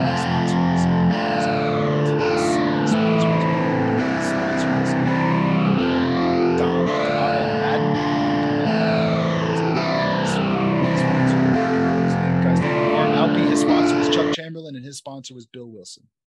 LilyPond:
\new Staff \with { instrumentName = "Overdriven electric guitar" } { \time 4/4 \key d \minor \tempo 4 = 84 <f, c f a c' f'>4. <d a d' f'>4. <d a d' f'>4 | <a, e a c' e'>4. <c e g c' e'>4. <c e g c' e'>4 | <f, c f a c' f'>4. <d a d' f'>4. <d a d' f'>4 | <a, e a c' e'>4. <c e g c' e'>4. <c e g c' e'>4 |
<f, c f a c' f'>4. <d a d' f'>4. <d a d' f'>4 | }